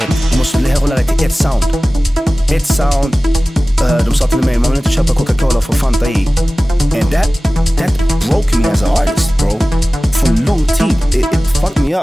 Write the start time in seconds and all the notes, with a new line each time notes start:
Already playing: E3 E4, riser
0.01 E3, snare, closed hi-hat, shaker
0.11 E3, kick, closed hi-hat, ride, crash, shaker
0.22 E1, closed hi-hat, shaker
0.32 E1 D3, open hi-hat, shaker
0.44 closed hi-hat, shaker
0.54 E4, kick, closed hi-hat, ride, shaker
0.65 E1 E3, closed hi-hat, shaker
0.76 E1, open hi-hat, shaker
0.87 D3, closed hi-hat, shaker
0.97 kick, closed hi-hat, ride, shaker
1.08 E1 E4, closed hi-hat, shaker
1.19 E1 E3, open hi-hat, shaker
1.30 closed hi-hat, shaker
1.40 D3, kick, closed hi-hat, ride, shaker
1.52 E1, closed hi-hat, shaker
1.62 E1 E4, open hi-hat, shaker
1.73 E3, closed hi-hat, shaker
1.83 kick, closed hi-hat, ride, shaker
1.95 E1 D3, closed hi-hat, shaker
2.05 E1, open hi-hat, shaker
2.16 E4, closed hi-hat, shaker
2.27 E3, kick, closed hi-hat, ride, shaker
2.38 E1, closed hi-hat, shaker
2.48 E1 D3, open hi-hat, shaker
2.59 closed hi-hat, shaker
2.70 E4, kick, closed hi-hat, ride, shaker
2.81 E1 E3, closed hi-hat, shaker
2.91 E1, open hi-hat, shaker
3.03 D3, closed hi-hat, shaker
3.13 kick, closed hi-hat, ride, shaker
3.24 E1 E4, closed hi-hat, shaker
3.35 E1 E3, open hi-hat, shaker
3.46 closed hi-hat, shaker
3.56 D3, kick, closed hi-hat, ride, shaker
3.67 E1, closed hi-hat, shaker
3.78 E1 E4, open hi-hat, shaker
3.89 E3, closed hi-hat, shaker
3.99 kick, closed hi-hat, ride, shaker
4.11 E1 D3, closed hi-hat, shaker
4.21 E1, open hi-hat, shaker
4.32 E4, closed hi-hat, shaker
4.43 E3, kick, closed hi-hat, ride, shaker
4.54 E1, closed hi-hat, shaker
4.64 E1 D3, open hi-hat, shaker
4.75 closed hi-hat, shaker
4.86 E4, kick, closed hi-hat, ride, shaker
4.97 E1 E3, closed hi-hat, shaker
5.07 E1, open hi-hat, shaker
5.18 D3, closed hi-hat, shaker
5.29 kick, closed hi-hat, ride, shaker
5.40 E1 E4, closed hi-hat, shaker
5.50 E1 E3, open hi-hat, shaker
5.62 closed hi-hat, shaker
5.72 D3, kick, closed hi-hat, ride, shaker
5.83 E1, closed hi-hat, shaker
5.94 E1 E4, open hi-hat, shaker
6.05 E3, closed hi-hat, shaker
6.15 kick, closed hi-hat, ride, shaker
6.26 E1 D3, closed hi-hat, shaker
6.37 E1 E3, open hi-hat, shaker
6.48 closed hi-hat, shaker
6.58 E4, kick, closed hi-hat, ride, shaker
6.70 E1 F3, closed hi-hat, shaker
6.80 E1 D3, open hi-hat, shaker
6.91 E3, closed hi-hat, shaker
7.01 E3, kick, closed hi-hat, ride, shaker
7.13 E1, closed hi-hat, shaker
7.23 E1 D3, open hi-hat, shaker
7.34 closed hi-hat, shaker
7.45 E4, kick, closed hi-hat, ride, shaker
7.56 E1 E3, closed hi-hat, shaker
7.66 E1, open hi-hat, shaker
7.77 D3, closed hi-hat, shaker
7.88 kick, closed hi-hat, ride, shaker
7.99 E1 E4, closed hi-hat, shaker
8.09 E1 E3, open hi-hat, shaker
8.21 closed hi-hat, shaker
8.31 D3, kick, closed hi-hat, ride, shaker
8.42 E1, closed hi-hat, shaker
8.53 E1 E4, open hi-hat, shaker
8.64 E3, closed hi-hat, shaker
8.74 kick, closed hi-hat, ride, shaker
8.85 E1 D3, closed hi-hat, shaker
8.96 E1, open hi-hat, shaker
9.07 E4, closed hi-hat, shaker
9.17 E3, kick, closed hi-hat, ride, shaker
9.29 E1, closed hi-hat, shaker
9.39 E1 D3, open hi-hat, shaker
9.50 closed hi-hat, shaker
9.61 E4, kick, closed hi-hat, ride, shaker
9.72 E1 E3, closed hi-hat, shaker
9.82 E1, open hi-hat, shaker
9.93 D3, closed hi-hat, shaker
10.04 kick, closed hi-hat, ride, shaker
10.15 E1 E4, closed hi-hat, shaker
10.25 E1 E3, open hi-hat, shaker
10.37 closed hi-hat, shaker
10.47 D3, kick, closed hi-hat, ride, shaker
10.58 E1, closed hi-hat, shaker
10.68 E1 E4, open hi-hat, shaker
10.80 E3, closed hi-hat, shaker
10.90 kick, closed hi-hat, ride, shaker
11.01 E1 D3, closed hi-hat, shaker
11.12 E1, open hi-hat, shaker
11.23 E4, closed hi-hat, shaker
11.33 E3, kick, closed hi-hat, ride, shaker
11.45 E1, closed hi-hat, shaker
11.55 E1 D3, open hi-hat, shaker
11.66 closed hi-hat, shaker
11.76 E4, kick, closed hi-hat, ride, shaker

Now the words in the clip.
vet, du måste hålla dig till ett sound. Ett sound. Uh, de sa till mig, man vill inte köpa Coca-Cola för Fanta i. And that, that broke me as an artist, bro. För long tid. It, it fucked me